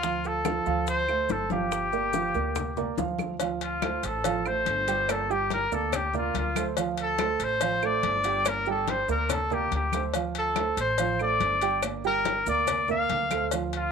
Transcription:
Already playing: D2 F4
0.03 F3 F4 F5, high bongo, maracas
0.24 A4, high bongo, high conga, maracas
0.45 F3 F4 F5, high bongo, high conga, claves, maracas
0.66 D2 F3 F4 F5, high bongo, high conga, maracas
0.87 C5, high bongo, high conga, maracas
1.07 A3 A4 C5, high conga, claves, maracas
1.29 G1 A4, high bongo, low bongo, high conga, maracas
1.50 F3 F4 G4 F5, high bongo, high conga, maracas
1.72 high bongo, claves, maracas
1.92 A#3 A#4 D5, high bongo, high conga, maracas
2.13 F3 F4 F5, high bongo, high conga, maracas
2.34 D2 A#3 A#4 D5, high bongo, high conga, maracas
2.55 high bongo, high conga, low conga, claves, maracas
2.77 A#3 A#4 D5, high conga, low conga, maracas
2.97 D2 F3 F4 F5, high bongo, low bongo, high conga, maracas
3.19 high bongo, high conga, claves, maracas
3.40 F3 F4 F5, cowbell, high conga, maracas
3.61 F4, cowbell, high conga, maracas
3.82 A3 A4 C5, cowbell, high conga, claves, maracas
4.03 A1 A4, cowbell, high conga, maracas
4.24 F3 F4 F5, cowbell, high conga, maracas
4.45 A3 A4 C5, high conga, claves, maracas
4.66 G1, cowbell, high conga, maracas
4.88 G3 G4 G5, cowbell, high conga, maracas
5.09 A#3 A4 A#4 D5, cowbell, high conga, claves, maracas
5.29 G3 G4 G5, high conga, maracas
5.50 A#4, cowbell, high conga, maracas
5.72 D2 A#3 A4 A#4 D5, high conga, maracas
5.92 G4, cowbell, high conga, low conga, claves, maracas
6.13 A#3 F4 A#4 D5, high conga, low conga, maracas
6.34 D2 F4, cowbell, high conga, maracas
6.56 A3 A4 C5, cowbell, high conga, claves, maracas
6.77 F3 F4 F5, cowbell, high conga, maracas
6.97 cowbell, high conga, maracas
7.02 A4
7.18 A3 A4 C5, cowbell, high conga, claves, maracas
7.40 A1 C5, cowbell, high conga, maracas
7.61 F3 F4 F5, cowbell, high conga, maracas
7.82 A3 A4 C5 D5, high conga, claves, maracas
8.03 G1, cowbell, high conga, maracas
8.24 G3 G4 G5, cowbell, maracas
8.45 A#3 A#4 D5, cowbell, high conga, claves, maracas
8.66 G3 G4 G5, high conga, maracas
8.70 A4
8.87 C5, cowbell, high conga, maracas
9.08 D2 A#3 A#4 D5, high conga, maracas
9.29 A4, cowbell, high conga, low conga, claves, maracas
9.50 A#3 G4 A#4 D5, high conga, low conga, maracas
9.71 D2 G4, cowbell, high conga, maracas
9.92 A3 A4 C5, cowbell, high conga, claves, maracas
10.14 F3 F4 F5, cowbell, high conga, maracas
10.35 A4, cowbell, high conga, maracas
10.56 A3 A4 C5, cowbell, high conga, claves, maracas
10.77 A1 C5, cowbell, high conga, maracas
10.98 F3 F4 F5, cowbell, high conga, maracas
11.19 A3 A4 C5 D5, high conga, claves, maracas
11.40 G1, cowbell, high conga, maracas
11.61 G3 G4 G5, cowbell, high conga, maracas
11.82 A#3 A#4 D5, cowbell, high conga, claves, maracas
12.04 G3 G4 A#4 G5, high conga, maracas
12.25 cowbell, high conga, maracas
12.46 D2 A#3 A#4 D5, high conga, maracas
12.67 cowbell, high conga, low conga, claves, maracas
12.88 A#3 A#4 D5 F5, high conga, low conga, maracas
13.09 D2, cowbell, high conga, maracas
13.31 A3 A4 C5, cowbell, high conga, claves, maracas
13.51 F3 F4 F5, cowbell, high conga, maracas
13.73 F4, cowbell, high conga, maracas

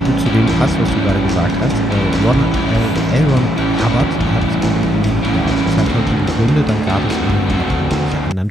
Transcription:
Already playing: A2 E3 G3 C#4 E4
0.05 A1, ride
0.25 A1 A2 E3 G3 C#4 E4, ride
0.46 A1 A2 E3 G3 C#4 E4, snare, ride
0.68 D2, kick, ride
0.87 A1 A2 E3 G3 C#4 E4, kick, ride
1.09 A1, kick, ride
1.29 A1, snare, ride
1.50 A1, ride
1.61 snare
1.70 A1, ride
1.90 A1 A2 E3 G3 C#4 E4, ride
2.12 A1 A2 E3 G3 C#4 E4, snare, ride
2.33 A1, kick, ride
2.53 A1 A2 E3 G3 C#4 E4, kick, ride
2.75 A1, kick, ride
2.95 A1, snare, ride
3.07 snare
3.16 A1, ride
3.27 snare
3.36 A1, ride
3.57 A1 A2 E3 G3 C#4 E4, ride
3.78 A1 A2 E3 G3 C#4 E4, snare, ride
4.00 D2, kick, ride
4.19 A1 A2 E3 G3 C#4 E4, kick, ride
4.42 A1, kick, ride
4.62 A1, snare, ride
4.73 snare
4.83 A1, ride
5.04 A1, ride
5.23 A1 A2 E3 G3 C#4 E4, ride
5.44 A1 A2 E3 G3 C#4 E4, snare
5.55 snare
5.66 A1, snare
5.77 snare
5.85 D2 D3 A3 C4 F#4, kick, ride
6.07 D2, kick, ride
6.26 D2, snare, ride
6.47 D2, ride
6.66 D2, ride
6.87 D2 D3 A3 C4 F#4, ride
7.08 D2 D3 A3 C4 F#4, snare, ride
7.29 G2, kick, ride
7.47 D2 D3 A3 C4 F#4, kick, ride
7.70 D2, kick, ride
7.91 D2, snare, ride
8.02 snare
8.11 D2, ride

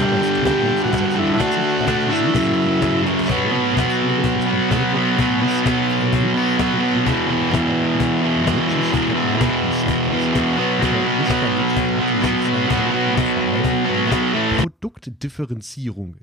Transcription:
Already playing: G2 G3 D4 G4
0.00 D3
0.22 G2 D3 G3, cajon slap
0.45 G2 D3 G3 G4, cajon bass, cajon slap
0.70 cajon slap
0.84 F#4
0.92 G2 D3 G3, cajon bass, cajon slap
1.15 G2 D3 G3 E4, cajon slap
1.33 E4
1.38 D3 A3 D4 F#4, cajon bass, cajon slap
1.64 cajon slap
1.87 D3 A3 D4, cajon bass, cajon slap
2.09 D3 A3 D4 E4, cajon slap
2.34 F#2 C#3 F#3, cajon bass, cajon slap
2.59 cajon slap
2.82 F#2 C#3 F#3, cajon bass, cajon slap
3.05 F#2 C#3 F#3, cajon slap
3.19 cajon slap
3.28 B2 F#3 B3, cajon bass
3.51 F#3 B3
3.55 cajon slap
3.75 B2 F#3 B3, cajon bass, cajon slap
4.01 cajon slap
4.24 cajon bass
4.46 B3, cajon slap
4.50 F#3
4.70 B2 F#3 B3, cajon bass, cajon slap
4.94 F#3 B3, cajon slap
5.17 B2 F#3 B3, cajon bass
5.41 F#3 B3, cajon slap
5.63 B2 F#3 B3, cajon bass, cajon slap
5.89 cajon slap
6.13 cajon bass
6.34 F#3 B3, cajon slap
6.58 B2 F#3 B3, cajon bass, cajon slap
6.81 F#3 B3, cajon slap
7.05 E2 B2 E3, cajon bass
7.28 B2 E3, cajon slap
7.51 E2 B2 E3, cajon bass, cajon slap
7.76 cajon slap
8.00 cajon bass
8.22 B2 E3, cajon slap
8.45 E2 B2 E3, cajon bass, cajon slap
8.68 B2 E3, cajon slap
8.91 E2 B2 E3, cajon bass
9.14 B2 E3, cajon slap
9.38 E2 B2 E3, cajon bass, cajon slap
9.65 cajon slap
9.88 cajon bass
10.11 B2 E3, cajon slap
10.33 E2 B2 E3, cajon bass, cajon slap
10.56 B2 F#3 B3, cajon slap
10.80 B2 F#3 B3, cajon bass
11.04 F#3 B3, cajon slap
11.27 B2 F#3 B3, cajon bass, cajon slap
11.53 cajon slap
11.77 cajon bass
11.99 F#3 B3, cajon slap
12.22 B2 F#3 B3, cajon bass, cajon slap
12.45 F#3 B3, cajon slap
12.68 B2 F#3 B3, cajon bass
12.91 F#3 B3, cajon slap
13.16 B2 F#3 B3, cajon bass, cajon slap
13.41 cajon slap
13.64 cajon bass
13.85 F#3 B3, cajon slap
14.09 B2 F#3 B3, cajon bass, cajon slap
14.34 A2 E3 A3, cajon slap
14.58 A2 E3 A3, cajon bass

